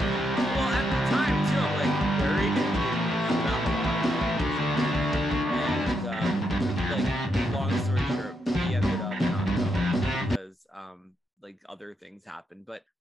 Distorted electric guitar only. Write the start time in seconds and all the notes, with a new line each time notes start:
0.00 C3 G3 C4
0.16 C3 G3 C4
0.34 C3 G3 C4
0.55 C3 G3 C4
0.71 C3 G3 C4
0.91 C3 G3 C4
1.09 C3 G3 C4
1.26 G2 D3 G3
1.45 G2 D3 G3
1.64 G2 D3 G3
1.83 G2 D3 G3
2.01 G2 D3 G3
2.20 G2 D3 G3
2.38 G2 D3 G3
2.55 G2 D3 G3
2.74 A2 E3 A3
2.92 A2 E3 A3
3.10 A2 E3 A3
3.29 A2 E3 A3
3.47 A2 E3 A3
3.66 A2 E3 A3
3.84 A2 E3 A3
4.02 A2 E3 A3
4.19 A2 E3 A3
4.38 D3 A3 D4
4.58 D3 A3 D4
4.75 D3 A3 D4
4.93 D3 A3 D4
5.11 D3 A3 D4
5.30 D3 A3 D4
5.47 D3 A3 D4
5.66 D3 A3 D4
5.83 G2
5.93 muted distorted electric guitar stroke
6.21 F2
6.31 G2
6.41 muted distorted electric guitar stroke
6.50 G2
6.59 G2
6.69 G2
6.76 F2
6.95 G2
7.04 C3
7.24 G2
7.33 A#2
7.44 muted distorted electric guitar stroke
7.52 muted distorted electric guitar stroke
7.60 G2
7.69 G2
7.79 G2
7.96 C#3
8.55 F3
8.63 G2
8.82 G2
8.92 muted distorted electric guitar stroke
9.21 F2
9.29 G2
9.38 muted distorted electric guitar stroke
9.46 G2
9.56 G2
9.65 G2
9.74 F2
9.93 G2
10.02 C3
10.21 G2
10.30 A#2